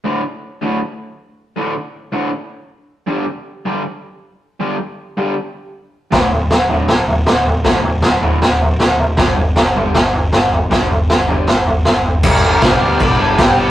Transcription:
<<
  \new Staff \with { instrumentName = "Lead electric guitar" } { \time 4/4 \key g \major \tempo 4 = 158 r1 | r1 | r1 | r1 |
r1 | r1 | r1 | r1 |
f''2 d''8 a'8 g'8 a'8 | }
  \new Staff \with { instrumentName = "Overdriven electric guitar" } { \clef bass \time 4/4 \key g \major <d, a, d>8 r4 <d, a, d>8 r2 | <d, a, d>8 r4 <d, a, d>8 r2 | <g, d g>8 r4 <g, d g>8 r2 | <g, d g>8 r4 <g, d g>8 r2 |
<d, a, d>8 r4 <d, a, d>8 r2 | <d, a, d>8 r4 <d, a, d>8 r2 | <g, d g>8 r4 <g, d g>8 r2 | <g, d g>8 r4 <g, d g>8 r2 |
<g, d g b d' g'>8 <g b d' g'>8 <g b d' g'>8 <g b d' g'>8 <g, d g b d' g'>8 <g b d' g'>4 <g b d' g'>8 | }
  \new Staff \with { instrumentName = "Picked electric bass" } { \clef bass \time 4/4 \key g \major r1 | r1 | r1 | r1 |
d,,8 d,,8 d,,4 d,,8 d,,8 d,,4 | d,,8 d,,8 d,,4 d,,8 d,,8 d,,4 | g,,8 g,,8 g,,4 g,,8 g,,8 g,,4 | g,,8 g,,8 g,,4 g,,8 g,,8 g,,4 |
g,,8 g,,8 g,,8 d,8 g,,8 g,,8 g,,8 g,,8 | }
  \new DrumStaff \with { instrumentName = "Drums" } \drummode { \time 4/4 r4 r4 r4 r4 | r4 r4 r4 r4 | r4 r4 r4 r4 | r4 r4 r4 r4 |
<bd sn tomfh>8 tomfh8 <sn tomfh>8 tomfh8 <sn tomfh>8 tomfh8 <sn tomfh>8 tomfh8 | <bd sn tomfh>8 tomfh8 <sn tomfh>8 tomfh8 <sn tomfh>8 tomfh8 <sn tomfh>8 tomfh8 | <bd sn tomfh>8 tomfh8 <sn tomfh>8 tomfh8 <sn tomfh>8 tomfh8 <sn tomfh>8 tomfh8 | <bd sn tomfh>8 tomfh8 <sn tomfh>8 tomfh8 <sn tomfh>8 tomfh8 <sn tomfh>8 tomfh8 |
<cymc bd>4 <cymc bd sn>4 <cymc bd>4 <cymc bd sn>4 | }
>>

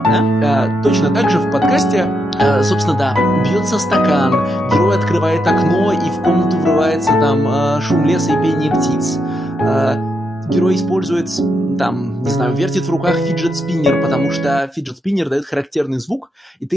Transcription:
<<
  \new Staff \with { instrumentName = "Grand piano" } { \time 3/4 \key cis \minor \tempo 4 = 75 <a a''>4. <gis' gis''>8 <fis' fis''>4 | <gis' gis''>4 <b' b''>4 <dis'' dis'''>8 <cis'' cis'''>8 | <b' b''>4 <gis' gis''>4 <fis' fis''>8 <e' e''>8 | <a' a''>4. <gis' gis''>8 <fis' fis''>4 |
<gis' gis''>2 r4 | r4 b'4 cis''4 | }
  \new Staff \with { instrumentName = "Grand piano" } { \clef bass \time 3/4 \key cis \minor a,4 <fis gis cis'>4 <fis gis cis'>4 | gis,4 <fis b dis'>4 <fis b dis'>4 | gis,4 <fis b e'>4 <fis b e'>4 | a,4 <e b cis'>4 <e b cis'>4 |
a,4 <fis gis cis'>4 <fis gis cis'>4 | cis4 e4 <e gis cis'>4 | }
>>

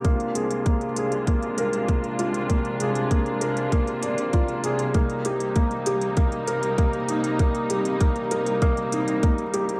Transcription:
<<
  \new Staff \with { instrumentName = "Felt piano" } { \time 4/4 \key c \minor \tempo 4 = 98 bes8 aes'8 bes8 aes'8 bes8 bes'8 bes8 f'8 | bes8 aes'8 bes8 bes'8 bes8 d''8 f'8 aes'8 | bes8 g'8 bes8 g'8 bes8 bes'8 bes8 ees'8 | bes8 g'8 bes8 bes'8 bes8 ees'8 bes8 g'8 | }
  \new Staff \with { instrumentName = "String section" } { \time 4/4 \key c \minor << { <aes d' f'>1~ | <aes d' f'>1 | <g bes ees'>1~ | <g bes ees'>1 | } \\ { c1~ | c1~ | c1~ | c1 | } >> }
  \new Staff \with { instrumentName = "Detuned saw bass" } { \clef bass \time 4/4 \key c \minor r8 c,8 r8 c,8 r8 c,16 c,8 r16 c,8 | r8 c,8 r8 c,8 r8 g,,16 bes,,8 r16 c,8 | r8 c,8 r8 c,8 r8 c,16 c,8 r16 c,8 | r8 c,8 r8 c,8 r8 c,16 c,8 r16 c,8 | }
  \new DrumStaff \with { instrumentName = "Drums" } \drummode { \time 4/4 <hh bd>16 hh16 hh16 hh16 <hh bd>16 hh16 hh16 hh16 <hh bd>16 hh16 hh16 hh16 <hh bd>16 hh16 hh16 hh16 | <hh bd>16 hh16 hh16 hh16 <hh bd>16 hh16 hh16 hh16 <hh bd>16 hh16 hh16 hh16 <hh bd>16 hh16 hh16 hh16 | <hh bd>16 hh16 hh16 hh16 <hh bd>16 hh16 hh16 hh16 <hh bd>16 hh16 hh16 hh16 <hh bd>16 hh16 hh16 hh16 | <hh bd>16 hh16 hh16 hh16 <hh bd>16 hh16 hh16 hh16 <hh bd>16 hh16 hh16 hh16 <hh bd>16 hh16 hh16 hh16 | }
>>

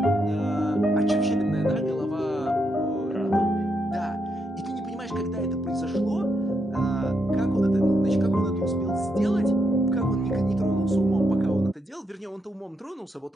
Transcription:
\new Staff \with { instrumentName = "Upright piano" } { \time 3/4 \key f \minor \tempo 4 = 108 << { f''4. ees''8 ees''4 | c''4. f''16. f''32 ees''4 | g''4 f''4 r4 | c'''8 c''8 f''8 c''8 des''8 c''8 |
c'''8 c''8 ees''8 c''8 des''8 c''8 | c'''8 c''8 f''8 c''8 des''8 c''8 | c'''8 c''8 ees''8 c''8 des''8 c''8 | } \\ { \tuplet 3/2 { aes,8 ees'8 c'8 ees'8 aes8 ees'8 c'8 ees'8 ees8 } | \tuplet 3/2 { c8 g'8 ees'8 g'8 c'8 g'8 ees'8 g'8 g8 } | <f, aes c' f'>2. | f,8 c8 c'8 aes8 c'8 c8 |
c,8 g,8 <c' ees'>8 g8 <c' ees'>8 g,8 | f,8 c8 c'8 aes8 c'8 c8 | c,8 g,8 <c' ees'>8 g8 <c' ees'>8 g,8 | } >> }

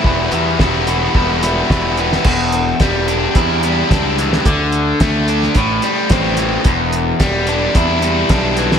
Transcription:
<<
  \new Staff \with { instrumentName = "Overdriven electric guitar" } { \clef bass \time 4/4 \key e \minor \tempo 4 = 109 <e, b, e g b e'>8 <e, b, e g b e'>8 <e, b, e g b e'>8 <e, b, e g b e'>8 <e, b, e g b e'>8 <e, b, e g b e'>8 <e, b, e g b e'>8 <e, b, e g b e'>8 | e,4 g8 d'8 e'8 g8 d'8 e8 | d4 a8 d'8 a,8 g8 c'8 e8 | e,4 g8 d'8 e'8 g8 d'8 e8 | }
  \new Staff \with { instrumentName = "Picked electric bass" } { \clef bass \time 4/4 \key e \minor e,,8 e,8 e,,4 e,,4 e,,4 | e,,4 e,,4 e,4 cis,4 | d,4 d,4 a,,8 r8 a,,4 | e,,4 e,,4 e,4 b,,4 | }
  \new DrumStaff \with { instrumentName = "Drums" } \drummode { \time 4/4 bd8 hh8 <bd sn>8 hh8 bd8 <hh sn>8 <bd sn>8 hh16 sn16 | <cymc bd>8 hh8 <hh bd sn>8 hh8 <hh bd>8 hh8 <hh bd sn>8 hh16 sn16 | <hh bd>8 hh8 <hh bd sn>8 hh16 sn16 <hh bd>8 hh8 <hh bd sn>8 hh8 | <hh bd>8 hh8 <hh bd sn>8 hh8 <hh bd>8 hh8 <hh bd sn>8 hh16 sn16 | }
>>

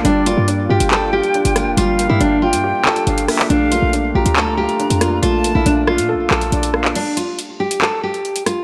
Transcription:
<<
  \new Staff \with { instrumentName = "Flute" } { \time 4/4 \key bes \lydian \tempo 4 = 139 d''4. g''2~ g''8 | f''4. g''4. f''8 e''8 | f''4. bes''2~ bes''8 | a''4. f''8 r4 d''8 f''8 |
r1 | }
  \new Staff \with { instrumentName = "Ambient pad" } { \time 4/4 \key bes \lydian << { <f' d'' g''>1~ | <f' d'' g''>1 | <f' d'' f''>1~ | <f' d'' f''>1 |
r1 | } \\ { g'1~ | g'1~ | g'1~ | g'1 |
r1 | } >> }
  \new Staff \with { instrumentName = "Nylon-string guitar" } { \time 4/4 \key bes \lydian d'8 f'8 r8 g'8 a'8 g'4 f'8 | f'8. e'16 d'8 f'4 a'4. | d'8 f'8 r8 g'8 a'8 g'4 f'8 | f'8. e'16 d'8 f'4 a'4. |
d'8 f'8 r8 g'8 a'8 g'4 f'8 | }
  \new Staff \with { instrumentName = "Felt piano" } { \time 4/4 \key bes \lydian g8 bes8 d'8 f'8 g'8 f'8 d'8 bes8 | g8 bes8 d'8 f'8 g'8 f'8 d'8 bes8 | a8 bes8 d'8 f'8 a8 f'8 d'8 bes8 | a8 bes8 d'8 f'8 a'8 f'8 d'8 bes8 |
r1 | }
  \new Staff \with { instrumentName = "808-style bass" } { \clef bass \time 4/4 \key bes \lydian g,,8. g,8. g,16 g,,4 r8 g,,8 f,,16 | g,,8. g,16 g,,8. g,8 r8. g,,8 r8 | bes,,8. bes,,8. bes,,16 d,8 cis,8 r8 f,8. | bes,,8 a,,16 bes,,16 bes,,8. bes,16. bes,,16. bes,,8 bes,,4 |
r1 | }
  \new DrumStaff \with { instrumentName = "Drums" } \drummode { \time 4/4 hh8 hh8 hh8. hh16 hc8. hh16 hh16 hh16 <hh ss>8 | hh8 hh8 hh8. hh16 r8 hc16 hh16 hh16 hh16 <hho ss>16 hc16 | hh8 hh8 hh8. hh16 hc8. hh16 hh16 hh16 <hh ss>8 | hh8 hh8 hh8 ss16 hh16 r8 hc16 hh16 hh16 hh16 ss16 hc16 |
<cymc hh>8 hh8 hh8. hh16 hc8. hh16 hh16 hh16 <hh ss>8 | }
>>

